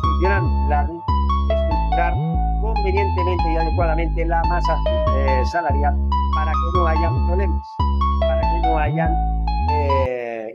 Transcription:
<<
  \new Staff \with { instrumentName = "Synth bell" } { \time 4/4 \key a \lydian \tempo 4 = 143 cis'''8 a''2 b''8 cis'''8 e''8 | a''8 fis''4. r8 gis''8 a''8 b''8 | gis''8 gis''2 a''8 b''8 dis''8 | cis'''8 a''4. r8 b''8 cis'''8 dis'''8 |
cis'''8 a''2 b''8 cis'''8 e''8 | a''8 fis''4. r8 gis''8 a''8 b''8 | }
  \new Staff \with { instrumentName = "808-style bass" } { \clef bass \time 4/4 \key a \lydian cis,8. cis16 cis,4 r8 cis,4. | a,,4 e8 a,,4~ a,,16 e,4~ e,16 | gis,,8. gis,16 gis,,4. gis,,4 dis,16 gis,,16 | cis,4 r8 cis,2~ cis,8 |
cis,8. cis16 cis,4 r8 cis,4. | a,,4 e8 a,,4~ a,,16 e,4~ e,16 | }
>>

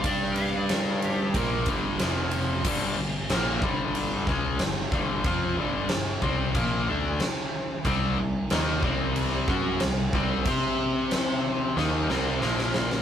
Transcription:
<<
  \new Staff \with { instrumentName = "Lead electric guitar" } { \time 4/4 \key c \major \tempo 4 = 92 d''16 bes'16 f''16 d''16 bes'8 g'8 r2 | r1 | r1 | r1 |
r1 | }
  \new Staff \with { instrumentName = "Overdriven electric guitar" } { \clef bass \time 4/4 \key c \major <g d' g'>2 <bes, f bes>8 <g, d g>8 <f, c f>4 | r1 | r1 | <c g c'>8 <c g>8 <ees bes ees'>8 <c g c'>4 <fis cis' fis'>8 <c g>8 <c g c'>8 |
<c' g' c''>2 <ees bes ees'>8 <c g c'>8 <bes, f bes>4 | }
  \new Staff \with { instrumentName = "Overdriven electric guitar" } { \clef bass \time 4/4 \key c \major <g d' g'>2 <bes, f bes>8 <g, d g>8 <f, c f>4 | <g, d g>8 <g, d>8 <bes, f bes>8 <g, d g>4 <cis aes cis'>8 <g, d>8 <g, d g>8 | <f c' f'>8 <g, d g>8 <g, d>8 <c g c'>8 <bes, f bes>8 <d a d'>8 r4 | <c g c'>8 <c g>8 <ees bes ees'>8 <c g c'>4 <fis cis' fis'>8 <c g>8 <c g c'>8 |
<c' g' c''>2 <ees bes ees'>8 <c g c'>8 <bes, f bes>4 | }
  \new Staff \with { instrumentName = "Overdriven electric guitar" } { \clef bass \time 4/4 \key c \major <g d' g'>2 <bes, f bes>8 <g, d g>8 <f, c f>4 | <g, d g>8 <g, d>8 <bes, f bes>8 <g, d g>4 <cis aes cis'>8 <g, d>8 <g, d g>8 | <f c' f'>8 <g, d g>8 <g, d>8 <c g c'>8 <bes, f bes>8 <d a d'>8 r4 | <c g c'>8 <c g>8 <ees bes ees'>8 <c g c'>4 <fis cis' fis'>8 <c g>8 <c g c'>8 |
<c' g' c''>2 <ees bes ees'>8 <c g c'>8 <bes, f bes>4 | }
  \new Staff \with { instrumentName = "Picked electric bass" } { \clef bass \time 4/4 \key c \major g,2 bes,,8 g,,8 f,,4 | g,,8 g,,8 bes,,8 g,,4 cis,8 g,,8 g,,8 | f,8 g,,8 g,,8 c,8 bes,,8 d,8 r4 | c,8 c,8 ees,8 c,4 fis,8 c,8 c,8 |
c2 ees,8 c,8 bes,,4 | }
  \new DrumStaff \with { instrumentName = "Drums" } \drummode { \time 4/4 <bd cymr>8 cymr8 <cymr sn>8 cymr8 <bd cymr>8 <bd cymr>8 <cymr sn>8 cymr8 | <cymc bd>4 <cymc sn>8 bd8 cymc8 <bd sn>8 <cymc sn>8 <bd sn>8 | <cymc bd>4 <cymc sn>8 bd8 <cymc bd>4 <cymc sn>4 | <cymc bd>4 <cymc sn>8 bd8 cymc8 <bd sn>8 <cymc sn>8 <bd sn>8 |
<cymc bd>4 <cymc sn>4 sn8 sn8 sn16 sn16 sn16 sn16 | }
>>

